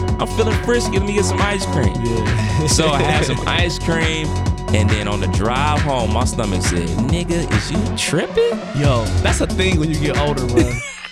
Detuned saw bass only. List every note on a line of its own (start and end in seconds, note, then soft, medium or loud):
0.30 0.48 F#1 medium
0.74 0.92 F#1 loud
1.18 1.36 F#2 loud
1.61 1.79 F#2 medium
2.05 2.23 F#1 medium
2.49 2.67 E1 medium
2.93 3.11 F#1 loud
3.37 3.55 F#1 medium
3.80 3.98 F#1 medium
4.24 4.42 F#1 loud
4.68 4.86 F#2 medium
5.12 5.30 F#1 medium
5.56 5.74 F#1 loud
5.99 6.17 E1 medium
6.43 6.61 F#1 loud
6.87 7.05 F#1 medium
7.31 7.49 F#1 medium
7.75 7.93 F#1 loud
9.06 9.24 F#1 loud
9.50 9.68 E1 medium
9.94 10.12 F#1 loud
10.37 10.55 F#1 medium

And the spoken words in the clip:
I'm feeling frisky. Let me get some ice cream. Yeah. So I had some ice cream, and then on the drive home, my stomach said, "Nigga, is you tripping?" Yo, that's a thing when you get older, bro.